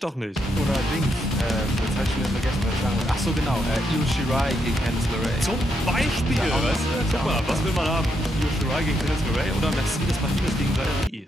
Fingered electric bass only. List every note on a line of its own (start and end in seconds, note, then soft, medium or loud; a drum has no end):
0.38 0.45 C1 medium
0.46 0.55 C1 medium
0.55 0.64 C1 medium
0.64 0.73 C1 medium
0.75 0.92 G#1 medium
0.94 muted fingered electric bass stroke soft
1.02 1.11 C1 medium
1.12 1.20 A#1 medium
1.21 1.30 C1 medium
1.30 1.39 C1 medium
1.41 1.49 C1 medium
1.49 1.57 C1 medium
1.58 1.67 C1 medium
1.67 1.76 C1 medium
1.78 1.86 D#1 loud
1.87 1.95 C1 medium
1.96 2.05 C1 medium
2.06 2.14 C1 loud
2.15 2.23 C1 medium
2.24 2.33 C1 medium
2.35 2.43 C1 medium
2.43 2.51 G1 medium
2.54 2.61 C1 medium
2.62 2.70 C1 medium
2.71 2.80 C1 loud
2.81 2.89 C1 medium
2.91 2.99 C1 medium
3.00 3.08 C1 medium
3.09 3.17 C#1 loud
3.19 3.27 C1 medium
3.28 3.36 C1 medium
3.37 3.45 D#1 medium
3.47 3.55 D#1 medium
3.57 3.65 D#1 medium
3.65 3.73 D#1 medium
3.74 3.91 A#1 loud
3.93 muted fingered electric bass stroke soft
4.02 4.10 D#1 medium
4.11 4.18 C2 medium
4.19 4.28 D#1 medium
4.29 4.38 D#1 medium
4.40 4.47 D#1 medium
4.48 4.56 D#1 medium
4.56 4.66 D#1 medium
4.66 4.75 D#1 medium
4.77 4.85 F1 loud
4.86 4.93 D#1 medium
4.93 5.03 D#1 medium
5.05 5.13 D#1 loud
5.14 5.22 D#1 medium
5.22 5.30 D#1 medium
5.31 5.40 D#1 medium
5.42 5.49 A#1 medium
5.50 5.59 D#1 medium
5.61 5.67 D#1 medium
5.68 5.78 D#1 medium
5.78 5.87 D#1 medium
5.87 5.96 D#1 medium
5.97 6.05 D#1 medium
6.06 6.15 D#1 loud
6.16 6.25 D#1 medium
6.26 6.35 D#1 medium
6.36 6.43 G#1 medium
6.43 6.52 G#1 medium
6.53 6.61 G#1 medium
6.62 6.71 G#1 medium
6.72 6.90 D#2 loud
6.91 muted fingered electric bass stroke soft
7.01 7.09 G#1 medium
7.11 7.18 F2 medium
7.19 7.28 G#1 medium
7.28 7.37 G#1 medium
7.38 7.47 G#1 medium
7.48 7.55 G#1 medium
7.56 7.65 G#1 medium
7.66 7.75 G#1 medium
7.77 7.85 A#1 medium
7.85 7.93 G#1 medium
7.94 8.03 G#1 medium
8.05 8.12 G#1 medium
8.13 8.21 G#1 medium
8.22 8.31 G#1 medium
8.32 8.41 G#1 medium
8.42 8.50 D#2 medium
8.51 8.60 G#1 medium
8.61 8.69 G#1 medium
8.70 8.78 G#1 loud
8.80 8.88 G#1 medium
8.89 8.97 G#1 medium
8.99 9.07 G#1 medium
9.07 9.16 G#1 medium
9.19 9.26 G#1 medium
9.27 9.35 G#1 medium
9.35 9.44 C1 loud
9.45 9.53 C1 medium
9.54 9.62 C1 medium
9.64 9.72 C1 medium
9.73 9.89 G#1 medium
9.93 muted fingered electric bass stroke soft
10.02 10.09 C1 medium
10.10 10.18 A#1 medium
10.20 10.28 C1 medium
10.29 10.37 C1 medium
10.38 10.46 C1 loud
10.48 10.56 C1 medium
10.57 10.65 C1 medium
10.66 10.74 C1 medium
10.75 10.83 D#1 medium
10.85 11.01 F#1 medium
11.02 11.07 D#1 medium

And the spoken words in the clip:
doch nicht. Oder Dings, ähm, jetzt habe ich schon wieder vergessen, was ich sagen wollte. Ach so, genau, äh, Io Shirai gegen Candice LeRae. Zum Beispiel, ja auch noch- weißt du, guck mal, was will man haben? Io Shirai gegen Candice LeRae oder Mercedes Martinez gegen Zaya Lee?